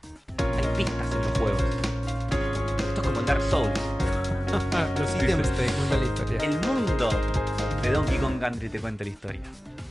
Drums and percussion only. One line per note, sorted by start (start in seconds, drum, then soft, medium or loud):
0.39 kick medium
0.39 closed hi-hat medium
0.63 closed hi-hat medium
0.75 closed hi-hat soft
0.87 snare loud
0.87 closed hi-hat medium
1.11 closed hi-hat medium
1.23 snare soft
1.23 closed hi-hat soft
1.35 kick medium
1.35 closed hi-hat medium
1.47 closed hi-hat soft
1.59 kick medium
1.59 closed hi-hat medium
1.72 closed hi-hat soft
1.84 snare medium
1.84 closed hi-hat medium
2.08 closed hi-hat medium
2.20 closed hi-hat soft
2.32 kick medium
2.32 closed hi-hat medium
2.55 closed hi-hat soft
2.68 closed hi-hat soft
2.79 snare medium
2.79 closed hi-hat medium
3.04 kick medium
3.04 closed hi-hat medium
3.15 snare soft
3.15 closed hi-hat soft
3.27 kick medium
3.27 closed hi-hat medium
3.40 closed hi-hat soft
3.51 kick medium
3.51 closed hi-hat medium
3.64 closed hi-hat soft
3.75 snare medium
3.75 closed hi-hat medium
4.00 kick medium
4.00 closed hi-hat medium
4.13 closed hi-hat soft
4.24 closed hi-hat medium
4.48 closed hi-hat medium
4.60 closed hi-hat soft
4.72 snare medium
4.72 closed hi-hat medium
4.96 closed hi-hat medium
5.08 snare soft
5.08 closed hi-hat soft
5.20 kick medium
5.20 closed hi-hat medium
5.32 closed hi-hat soft
5.44 kick medium
5.44 closed hi-hat medium
5.56 closed hi-hat soft
5.68 snare medium
5.68 closed hi-hat medium
5.92 kick medium
5.92 closed hi-hat medium
6.05 closed hi-hat soft
6.16 closed hi-hat medium
6.27 closed hi-hat soft
6.40 closed hi-hat medium
6.52 closed hi-hat soft
6.63 snare medium
6.63 closed hi-hat medium
6.75 closed hi-hat soft
6.87 kick medium
6.87 closed hi-hat medium
6.99 snare soft
6.99 closed hi-hat soft
7.10 kick medium
7.10 closed hi-hat medium
7.23 closed hi-hat soft
7.34 kick medium
7.34 closed hi-hat medium
7.47 closed hi-hat soft
7.58 snare soft
7.58 closed hi-hat medium
7.71 closed hi-hat soft
7.71 high tom medium
7.83 closed hi-hat medium
7.83 mid tom medium
7.95 closed hi-hat soft
7.95 floor tom medium
8.07 kick medium
8.07 open hi-hat medium